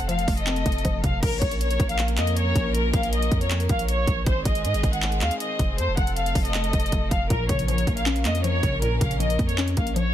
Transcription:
Already playing: 808-style bass F1, synth pluck F2 C3, string section F3 A3 C4 A4
0.09 synth pluck F3, violin section F5, closed hi-hat
0.19 closed hi-hat
0.28 808-style bass F1, synth pluck A3, kick, open hi-hat
0.37 violin section D#5, closed hi-hat
0.47 synth pluck C4, clap, closed hi-hat
0.56 closed hi-hat
0.66 808-style bass F1, synth pluck A3, kick, closed hi-hat
0.72 closed hi-hat
0.78 closed hi-hat
0.85 808-style bass F1, synth pluck F3, kick, closed hi-hat
1.03 808-style bass F1, synth pluck C3, violin section F5, kick, closed hi-hat
1.23 808-style bass A#1, string section F3 A#3 C#4 A#4, violin section A#4, kick, closed hi-hat, crash
1.42 808-style bass A#1, violin section C#5, kick, closed hi-hat
1.51 closed hi-hat
1.61 violin section C#5, closed hi-hat
1.71 closed hi-hat
1.80 808-style bass A#1, kick, closed hi-hat
1.89 violin section F5, closed hi-hat
1.99 clap, closed hi-hat
2.08 closed hi-hat
2.17 808-style bass F2, violin section D#5, clap, closed hi-hat
2.27 closed hi-hat
2.37 violin section C#5, closed hi-hat
2.56 808-style bass A#1, kick, closed hi-hat
2.75 violin section A#4, closed hi-hat
2.94 808-style bass A#1, violin section F5, kick, closed hi-hat
3.03 closed hi-hat
3.13 violin section D#5, closed hi-hat
3.22 closed hi-hat
3.32 808-style bass F2, kick, closed hi-hat
3.41 violin section C#5, closed hi-hat
3.51 clap, closed hi-hat
3.60 closed hi-hat
3.69 808-style bass A#1, violin section F5, kick, closed hi-hat
3.79 closed hi-hat
3.88 violin section C#5, closed hi-hat
4.07 808-style bass A#1, kick, closed hi-hat
4.26 808-style bass G#1, string section D#3 G#3 C4 G#4, violin section C5, kick, closed hi-hat
4.45 808-style bass G#1, violin section D#5, kick, closed hi-hat
4.55 closed hi-hat
4.65 808-style bass G#2, violin section D#5, closed hi-hat
4.74 808-style bass G#1, closed hi-hat
4.83 808-style bass G#1, kick, closed hi-hat
4.93 violin section F#5, closed hi-hat
5.03 clap, closed hi-hat
5.12 closed hi-hat
5.21 808-style bass D#2, violin section F5, clap, closed hi-hat
5.31 closed hi-hat
5.40 violin section D#5, closed hi-hat
5.59 808-style bass F1, kick, closed hi-hat
5.78 808-style bass F2, string section F3 A3 A4, violin section C5, closed hi-hat
5.88 808-style bass F1
5.97 808-style bass F1, violin section F#5, kick, closed hi-hat
6.07 closed hi-hat
6.16 violin section F5, closed hi-hat
6.26 closed hi-hat
6.35 808-style bass F1, kick, open hi-hat
6.45 violin section D#5, closed hi-hat
6.54 clap, closed hi-hat
6.64 closed hi-hat
6.73 808-style bass F1, kick, closed hi-hat
6.80 closed hi-hat
6.86 closed hi-hat
6.92 808-style bass F1, kick, closed hi-hat
7.11 808-style bass F1, violin section F5, kick, closed hi-hat
7.30 808-style bass A#1, synth pluck A#2, string section A#3 C#4 A#4, violin section A#4, kick, closed hi-hat
7.49 808-style bass A#1, synth pluck C#3, violin section C#5, kick, closed hi-hat
7.59 closed hi-hat
7.68 synth pluck F3, violin section C#5, closed hi-hat
7.78 closed hi-hat
7.87 808-style bass A#1, synth pluck A#3, kick, closed hi-hat
7.97 violin section F5, closed hi-hat
8.06 synth pluck C#4, clap, closed hi-hat
8.16 closed hi-hat
8.25 808-style bass F2, synth pluck A#3, violin section D#5, clap, closed hi-hat
8.35 closed hi-hat
8.44 synth pluck F3, violin section C#5, closed hi-hat
8.63 808-style bass A#1, synth pluck C#3, kick, closed hi-hat
8.82 synth pluck A#2, violin section A#4, closed hi-hat
9.01 808-style bass A#1, synth pluck C#3, violin section F5, kick, closed hi-hat
9.11 closed hi-hat
9.20 synth pluck F3, violin section D#5, closed hi-hat
9.30 closed hi-hat
9.39 808-style bass F2, synth pluck A#3, kick, closed hi-hat
9.49 violin section C#5, closed hi-hat
9.58 synth pluck C#4, clap, closed hi-hat
9.68 closed hi-hat
9.77 808-style bass A#1, synth pluck A#3, violin section F5, kick, closed hi-hat
9.87 closed hi-hat
9.96 synth pluck F3, violin section C#5, closed hi-hat

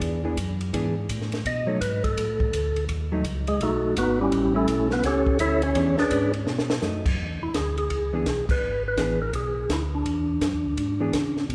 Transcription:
Already playing: hollow-body jazz guitar E3 B3 D4 G#4
0.01 tonewheel organ E2, kick, ride
0.24 hollow-body jazz guitar E3 B3 D4 G#4
0.37 tonewheel organ F#2, kick, hi-hat pedal, ride
0.61 ride
0.73 tonewheel organ G#2, hollow-body jazz guitar E3 B3 D4 G#4, kick, ride
1.09 tonewheel organ A2, kick, hi-hat pedal, ride
1.21 snare
1.32 snare, ride
1.45 tonewheel organ B2 D#5, kick, ride
1.67 hollow-body jazz guitar F#3 A3 D#4, tonewheel organ C#5
1.81 tonewheel organ G#2 B4, kick, hi-hat pedal, ride
2.04 tonewheel organ A4, kick, ride
2.17 tonewheel organ A2, kick, ride
2.40 kick
2.53 tonewheel organ D2, kick, hi-hat pedal, ride
2.76 ride
2.89 tonewheel organ D#2, kick, ride
3.12 hollow-body jazz guitar F#3 A3 D#4
3.24 tonewheel organ C#2, kick, hi-hat pedal, ride
3.47 tonewheel organ G#3 G#4, ride
3.60 tonewheel organ B1 A3 D#4 F#4 A4, kick, ride
3.96 tonewheel organ G#1 B3 D#4 F#4 B4, kick, hi-hat pedal, ride
4.21 tonewheel organ G3 C#4 E4 G4
4.32 tonewheel organ A1, kick, ride
4.54 hollow-body jazz guitar G3 C#4 E4, tonewheel organ A3 C#4 E4 A4
4.68 tonewheel organ B1, kick, hi-hat pedal, ride
4.90 tonewheel organ B3 B4, snare
5.03 tonewheel organ C#2 C#4 G4 A4 C#5, kick, snare, ride
5.27 kick
5.39 tonewheel organ D2 E4 A4 C#5 E5, kick, hi-hat pedal, ride
5.62 tonewheel organ C#4 C#5, ride
5.75 tonewheel organ E2, hollow-body jazz guitar E3 B3 D4 G#4, kick, ride
5.98 tonewheel organ E2 D4 G#4 B4 D5, snare
6.11 tonewheel organ G#2, kick, hi-hat pedal, ride
6.33 ride
6.46 tonewheel organ B2, snare
6.59 snare
6.70 snare
6.82 tonewheel organ F#2, hollow-body jazz guitar F#3 A3 D#4, snare, hi-hat pedal
7.06 kick, crash
7.18 tonewheel organ E2, kick
7.42 tonewheel organ E2 E4
7.54 tonewheel organ D2 G#4, kick, snare, hi-hat pedal, ride
7.78 tonewheel organ G#4, ride
7.90 tonewheel organ C#2, kick, ride
8.13 hollow-body jazz guitar E3 B3 D4 G#4
8.26 tonewheel organ B1, kick, snare, hi-hat pedal, ride
8.49 tonewheel organ B1 B4, kick, crash
8.62 tonewheel organ G#1
8.88 tonewheel organ B4
8.97 tonewheel organ A1, hollow-body jazz guitar E3 B3 D4 G#4, kick, snare, hi-hat pedal, ride
9.22 tonewheel organ A#4
9.33 tonewheel organ B1 G#4, kick, ride
9.69 tonewheel organ D2 E4, kick, snare, hi-hat pedal, ride
9.95 tonewheel organ D4
10.05 tonewheel organ E2, kick, ride
10.41 tonewheel organ F#2, kick, snare, hi-hat pedal, ride
10.54 tonewheel organ E2
10.65 tonewheel organ D2
10.77 tonewheel organ G#2, kick, ride
11.00 hollow-body jazz guitar E3 B3 D4 G#4
11.13 tonewheel organ C#3, kick, snare, hi-hat pedal, ride
11.37 snare
11.49 tonewheel organ B2, kick, ride

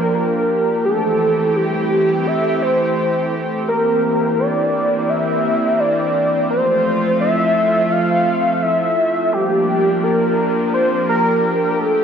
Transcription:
Already playing: analog synth pad F3 A#3 D4 G4, analog synth lead A#4
0.15 analog synth lead A#4
0.85 analog synth pad E3 A3 C4, analog synth lead A4
1.56 analog synth lead G4
2.27 analog synth lead E5
2.62 analog synth lead C5
3.68 analog synth pad E3 A#3, analog synth lead A#4
4.39 analog synth lead D5
5.09 analog synth lead E5
5.80 analog synth lead D5
6.50 analog synth pad F3 A3 F4, analog synth lead C5
7.21 analog synth lead E5
7.92 analog synth lead F5
8.62 analog synth lead E5
9.33 analog synth pad F3 A#3 D4 G4, analog synth lead G4
10.03 analog synth lead A#4
10.74 analog synth lead C5
11.09 analog synth lead A#4
11.80 analog synth lead A4

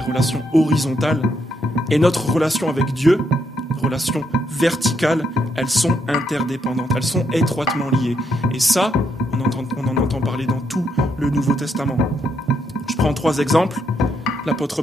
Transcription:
Already playing: piccolo G5
0.07 taiko high
0.19 taiko low-mid, taiko mid, taiko high, high woodblock
0.32 taiko high
0.60 taiko high
0.72 taiko low-mid, taiko high, high woodblock
0.98 taiko low-mid, taiko high, high woodblock
1.10 taiko low-mid, taiko high, high woodblock
1.23 taiko low-mid, taiko high, high woodblock
1.51 high woodblock
1.63 taiko low-mid, taiko high, high woodblock
1.76 taiko low-mid, taiko high, high woodblock
1.88 taiko low-mid
2.02 taiko low-mid, taiko high, high woodblock
2.16 high woodblock
2.28 taiko low-mid, taiko high, high woodblock
2.54 taiko high, high woodblock
2.68 taiko high, high woodblock
2.79 taiko mid, taiko high, high woodblock
3.06 taiko mid, taiko high, high woodblock
3.19 taiko mid, taiko high, high woodblock
3.31 taiko mid, taiko high, high woodblock
3.57 taiko high, high woodblock
3.70 taiko mid, taiko high, high woodblock
3.83 taiko mid, taiko high, high woodblock
3.95 taiko mid
4.08 taiko mid, taiko high, high woodblock
4.22 high woodblock
4.34 taiko mid, taiko high, high woodblock
4.60 taiko high, high woodblock
4.73 taiko high, high woodblock
4.85 taiko low-mid, taiko high, high woodblock
5.11 taiko high, high woodblock
5.24 taiko high, high woodblock
5.36 taiko low-mid, taiko high, high woodblock
5.62 taiko high, high woodblock
5.75 taiko low-mid, taiko high, high woodblock
5.88 taiko low-mid, taiko high, high woodblock
6.14 taiko rim, taiko high, high woodblock
6.27 high woodblock
6.39 taiko high, high woodblock
6.64 taiko high, high woodblock
6.77 taiko high, high woodblock
6.90 taiko low-mid, taiko mid, taiko high, high woodblock
7.03 taiko low-mid, taiko mid
7.15 taiko low-mid, taiko mid, taiko high
7.28 taiko high, high woodblock
7.41 taiko low-mid, taiko mid, taiko high, high woodblock
7.67 taiko rim, taiko high, high woodblock
7.80 taiko high, high woodblock
7.93 taiko low-mid, taiko mid, taiko high, high woodblock
8.18 taiko high, high woodblock
8.31 taiko low-mid, taiko mid, high woodblock
8.44 taiko low-mid, taiko mid, taiko high, high woodblock
8.70 taiko high, high woodblock
8.82 taiko high, high woodblock
8.94 taiko, taiko low-mid, taiko high, high woodblock
9.20 taiko low-mid, taiko high, high woodblock
9.33 taiko low-mid, taiko high, high woodblock
9.45 taiko low-mid, taiko high, high woodblock
9.71 taiko high, high woodblock
9.83 taiko low-mid, taiko high, high woodblock
9.97 taiko, taiko low-mid, taiko high, high woodblock
10.10 taiko low-mid
10.23 taiko low-mid, taiko high, high woodblock
10.35 high woodblock
10.48 taiko low-mid, taiko high, high woodblock
10.73 taiko high, high woodblock
10.85 taiko high, high woodblock
10.97 taiko, taiko mid, taiko high, high woodblock
11.23 taiko mid, taiko high, high woodblock
11.36 taiko mid, taiko high, high woodblock
11.47 taiko mid, taiko high, high woodblock
11.75 taiko high, high woodblock
11.86 taiko mid, taiko high, high woodblock
11.98 taiko, taiko mid, taiko high, high woodblock
12.11 taiko mid
12.24 taiko mid, taiko high, high woodblock
12.38 high woodblock
12.49 taiko mid, taiko high, high woodblock
12.75 taiko high, high woodblock
12.88 taiko high, high woodblock
12.99 taiko, taiko low-mid, taiko high, high woodblock
13.26 taiko high, high woodblock
13.38 taiko high, high woodblock
13.50 taiko low-mid, taiko high, high woodblock
13.76 taiko high, high woodblock
13.88 taiko low-mid, high woodblock
14.00 taiko, taiko low-mid, taiko high, high woodblock
14.26 taiko rim, taiko high, high woodblock
14.39 high woodblock
14.51 taiko high, high woodblock

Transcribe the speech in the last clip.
relations horizontales, et notre relation avec Dieu, relation verticale, elles sont interdépendantes, elles sont étroitement liées. Et ça, on, en entend parler dans tout le Nouveau Testament. Je prends trois exemples. L'apôtre